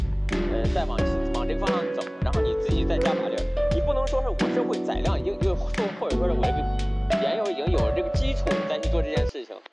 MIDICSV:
0, 0, Header, 1, 4, 480
1, 0, Start_track
1, 0, Tempo, 681818
1, 696, Time_signature, 4, 2, 24, 8
1, 6543, End_track
2, 0, Start_track
2, 0, Title_t, "Felt piano"
2, 0, Program_c, 0, 0
2, 0, Control_c, 0, 64, 127
2, 0, Note_on_c, 0, 55, 59
2, 0, Note_on_c, 0, 62, 58
2, 0, Note_on_c, 0, 66, 71
2, 0, Note_on_c, 0, 71, 93
2, 190, Note_off_c, 0, 71, 0
2, 215, Note_off_c, 0, 55, 0
2, 215, Note_on_c, 0, 55, 54
2, 222, Note_off_c, 0, 62, 0
2, 222, Note_on_c, 0, 62, 51
2, 223, Note_on_c, 0, 65, 66
2, 226, Control_c, 0, 64, 0
2, 232, Note_off_c, 0, 66, 0
2, 362, Control_c, 0, 64, 127
2, 550, Note_off_c, 0, 55, 0
2, 553, Note_off_c, 0, 62, 0
2, 554, Note_off_c, 0, 65, 0
2, 693, Note_on_c, 0, 73, 106
2, 699, Note_on_c, 0, 54, 62
2, 702, Note_on_c, 0, 61, 57
2, 705, Control_c, 0, 64, 0
2, 708, Note_on_c, 0, 64, 67
2, 813, Control_c, 0, 64, 127
2, 1173, Note_on_c, 0, 71, 97
2, 1189, Note_off_c, 0, 73, 0
2, 1390, Note_off_c, 0, 54, 0
2, 1391, Note_off_c, 0, 61, 0
2, 1394, Note_off_c, 0, 64, 0
2, 1658, Note_on_c, 0, 69, 93
2, 1669, Note_off_c, 0, 71, 0
2, 1904, Note_on_c, 0, 54, 46
2, 1906, Note_on_c, 0, 61, 44
2, 1911, Note_on_c, 0, 64, 55
2, 2092, Note_on_c, 0, 71, 75
2, 2109, Note_off_c, 0, 69, 0
2, 2117, Note_off_c, 0, 54, 0
2, 2118, Note_off_c, 0, 61, 0
2, 2120, Note_off_c, 0, 64, 0
2, 2134, Note_on_c, 0, 72, 92
2, 2135, Note_off_c, 0, 71, 0
2, 2385, Control_c, 0, 64, 0
2, 2488, Note_off_c, 0, 72, 0
2, 2495, Control_c, 0, 64, 127
2, 2510, Note_on_c, 0, 74, 105
2, 3097, Note_on_c, 0, 59, 59
2, 3099, Note_on_c, 0, 54, 67
2, 3103, Note_on_c, 0, 62, 58
2, 3104, Note_on_c, 0, 64, 64
2, 3925, Note_off_c, 0, 74, 0
2, 4269, Note_off_c, 0, 54, 0
2, 4269, Note_off_c, 0, 59, 0
2, 4272, Note_off_c, 0, 62, 0
2, 4272, Note_off_c, 0, 64, 0
2, 4296, Note_on_c, 0, 57, 59
2, 4301, Note_on_c, 0, 59, 52
2, 4304, Control_c, 0, 64, 0
2, 4305, Note_on_c, 0, 66, 68
2, 4416, Control_c, 0, 64, 127
2, 4528, Note_on_c, 0, 78, 127
2, 4630, Note_off_c, 0, 57, 0
2, 4633, Note_off_c, 0, 59, 0
2, 4635, Note_off_c, 0, 66, 0
2, 5001, Note_on_c, 0, 76, 112
2, 5027, Note_off_c, 0, 78, 0
2, 5448, Note_on_c, 0, 73, 79
2, 5461, Note_off_c, 0, 76, 0
2, 5480, Note_on_c, 0, 74, 96
2, 5493, Note_off_c, 0, 73, 0
2, 5960, Note_on_c, 0, 73, 93
2, 5983, Note_off_c, 0, 74, 0
2, 6444, Note_on_c, 0, 71, 96
2, 6463, Note_off_c, 0, 73, 0
2, 6465, Control_c, 0, 64, 0
2, 6543, Note_off_c, 0, 71, 0
2, 6543, End_track
3, 0, Start_track
3, 0, Title_t, "Sub bass"
3, 0, Program_c, 1, 38
3, 0, Note_on_c, 1, 31, 82
3, 196, Note_off_c, 1, 31, 0
3, 223, Note_on_c, 1, 27, 114
3, 347, Note_off_c, 1, 27, 0
3, 361, Note_on_c, 1, 29, 81
3, 451, Note_off_c, 1, 29, 0
3, 457, Note_on_c, 1, 27, 93
3, 676, Note_off_c, 1, 27, 0
3, 698, Note_on_c, 1, 26, 106
3, 1149, Note_off_c, 1, 26, 0
3, 1565, Note_on_c, 1, 26, 97
3, 1653, Note_off_c, 1, 26, 0
3, 1803, Note_on_c, 1, 30, 47
3, 1842, Note_off_c, 1, 30, 0
3, 1896, Note_on_c, 1, 30, 93
3, 2116, Note_off_c, 1, 30, 0
3, 2382, Note_on_c, 1, 28, 99
3, 3071, Note_off_c, 1, 28, 0
3, 3480, Note_on_c, 1, 28, 99
3, 3570, Note_off_c, 1, 28, 0
3, 3722, Note_on_c, 1, 28, 48
3, 3761, Note_off_c, 1, 28, 0
3, 3815, Note_on_c, 1, 28, 87
3, 4036, Note_off_c, 1, 28, 0
3, 4304, Note_on_c, 1, 31, 93
3, 4992, Note_off_c, 1, 31, 0
3, 5404, Note_on_c, 1, 30, 88
3, 5493, Note_off_c, 1, 30, 0
3, 5646, Note_on_c, 1, 30, 54
3, 5683, Note_off_c, 1, 30, 0
3, 5738, Note_on_c, 1, 30, 89
3, 5957, Note_off_c, 1, 30, 0
3, 6223, Note_on_c, 1, 33, 91
3, 6347, Note_off_c, 1, 33, 0
3, 6458, Note_on_c, 1, 28, 114
3, 6543, Note_off_c, 1, 28, 0
3, 6543, End_track
4, 0, Start_track
4, 0, Title_t, "Drums"
4, 204, Note_on_c, 9, 26, 76
4, 228, Note_on_c, 9, 42, 73
4, 229, Note_on_c, 9, 38, 102
4, 231, Note_off_c, 9, 26, 0
4, 231, Note_on_c, 9, 26, 76
4, 299, Note_off_c, 9, 42, 0
4, 300, Note_off_c, 9, 38, 0
4, 302, Note_off_c, 9, 26, 0
4, 453, Note_on_c, 9, 36, 89
4, 457, Note_on_c, 9, 46, 51
4, 464, Note_on_c, 9, 38, 39
4, 524, Note_off_c, 9, 36, 0
4, 527, Note_off_c, 9, 46, 0
4, 534, Note_off_c, 9, 38, 0
4, 693, Note_on_c, 9, 42, 92
4, 694, Note_on_c, 9, 36, 103
4, 763, Note_off_c, 9, 42, 0
4, 764, Note_off_c, 9, 36, 0
4, 946, Note_on_c, 9, 42, 71
4, 1017, Note_off_c, 9, 42, 0
4, 1174, Note_on_c, 9, 42, 90
4, 1175, Note_on_c, 9, 26, 69
4, 1185, Note_on_c, 9, 38, 121
4, 1187, Note_off_c, 9, 26, 0
4, 1187, Note_on_c, 9, 26, 95
4, 1245, Note_off_c, 9, 42, 0
4, 1255, Note_off_c, 9, 38, 0
4, 1257, Note_off_c, 9, 26, 0
4, 1416, Note_on_c, 9, 42, 59
4, 1487, Note_off_c, 9, 42, 0
4, 1561, Note_on_c, 9, 36, 95
4, 1631, Note_off_c, 9, 36, 0
4, 1642, Note_on_c, 9, 42, 75
4, 1650, Note_on_c, 9, 36, 92
4, 1712, Note_off_c, 9, 42, 0
4, 1721, Note_off_c, 9, 36, 0
4, 1892, Note_on_c, 9, 36, 89
4, 1907, Note_on_c, 9, 42, 55
4, 1963, Note_off_c, 9, 36, 0
4, 1977, Note_off_c, 9, 42, 0
4, 2122, Note_on_c, 9, 26, 74
4, 2150, Note_on_c, 9, 42, 72
4, 2151, Note_on_c, 9, 38, 98
4, 2153, Note_off_c, 9, 26, 0
4, 2153, Note_on_c, 9, 26, 82
4, 2220, Note_off_c, 9, 42, 0
4, 2221, Note_off_c, 9, 38, 0
4, 2223, Note_off_c, 9, 26, 0
4, 2378, Note_on_c, 9, 42, 73
4, 2448, Note_off_c, 9, 42, 0
4, 2614, Note_on_c, 9, 36, 106
4, 2614, Note_on_c, 9, 42, 88
4, 2684, Note_off_c, 9, 36, 0
4, 2685, Note_off_c, 9, 42, 0
4, 2866, Note_on_c, 9, 42, 70
4, 2937, Note_off_c, 9, 42, 0
4, 3092, Note_on_c, 9, 42, 95
4, 3094, Note_on_c, 9, 26, 66
4, 3103, Note_on_c, 9, 38, 124
4, 3105, Note_off_c, 9, 26, 0
4, 3105, Note_on_c, 9, 26, 99
4, 3163, Note_off_c, 9, 42, 0
4, 3173, Note_off_c, 9, 38, 0
4, 3175, Note_off_c, 9, 26, 0
4, 3332, Note_on_c, 9, 42, 63
4, 3403, Note_off_c, 9, 42, 0
4, 3558, Note_on_c, 9, 42, 80
4, 3569, Note_on_c, 9, 36, 96
4, 3629, Note_off_c, 9, 42, 0
4, 3640, Note_off_c, 9, 36, 0
4, 3811, Note_on_c, 9, 36, 88
4, 3822, Note_on_c, 9, 42, 56
4, 3882, Note_off_c, 9, 36, 0
4, 3892, Note_off_c, 9, 42, 0
4, 4044, Note_on_c, 9, 26, 83
4, 4067, Note_on_c, 9, 42, 72
4, 4068, Note_on_c, 9, 38, 100
4, 4070, Note_off_c, 9, 26, 0
4, 4070, Note_on_c, 9, 26, 82
4, 4137, Note_off_c, 9, 42, 0
4, 4138, Note_off_c, 9, 38, 0
4, 4140, Note_off_c, 9, 26, 0
4, 4297, Note_on_c, 9, 42, 76
4, 4367, Note_off_c, 9, 42, 0
4, 4534, Note_on_c, 9, 36, 112
4, 4536, Note_on_c, 9, 42, 90
4, 4605, Note_off_c, 9, 36, 0
4, 4606, Note_off_c, 9, 42, 0
4, 4782, Note_on_c, 9, 42, 70
4, 4852, Note_off_c, 9, 42, 0
4, 5010, Note_on_c, 9, 42, 96
4, 5016, Note_on_c, 9, 26, 66
4, 5021, Note_on_c, 9, 38, 122
4, 5023, Note_off_c, 9, 26, 0
4, 5023, Note_on_c, 9, 26, 97
4, 5080, Note_off_c, 9, 42, 0
4, 5091, Note_off_c, 9, 38, 0
4, 5093, Note_off_c, 9, 26, 0
4, 5249, Note_on_c, 9, 42, 57
4, 5319, Note_off_c, 9, 42, 0
4, 5400, Note_on_c, 9, 36, 96
4, 5470, Note_off_c, 9, 36, 0
4, 5477, Note_on_c, 9, 42, 80
4, 5490, Note_on_c, 9, 36, 99
4, 5547, Note_off_c, 9, 42, 0
4, 5560, Note_off_c, 9, 36, 0
4, 5732, Note_on_c, 9, 36, 84
4, 5744, Note_on_c, 9, 42, 57
4, 5803, Note_off_c, 9, 36, 0
4, 5815, Note_off_c, 9, 42, 0
4, 5965, Note_on_c, 9, 26, 81
4, 5990, Note_on_c, 9, 42, 78
4, 5991, Note_on_c, 9, 38, 102
4, 5993, Note_off_c, 9, 26, 0
4, 5993, Note_on_c, 9, 26, 75
4, 6060, Note_off_c, 9, 42, 0
4, 6061, Note_off_c, 9, 38, 0
4, 6063, Note_off_c, 9, 26, 0
4, 6218, Note_on_c, 9, 42, 75
4, 6288, Note_off_c, 9, 42, 0
4, 6454, Note_on_c, 9, 42, 88
4, 6455, Note_on_c, 9, 36, 110
4, 6525, Note_off_c, 9, 36, 0
4, 6525, Note_off_c, 9, 42, 0
4, 6543, End_track
0, 0, End_of_file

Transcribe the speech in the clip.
呃，再往前往这个方向走，然后你自己再加把力儿。你不能说是我社会载量已经又说，或者说是我这个研友已经有了这个基础，你再去做这件事情。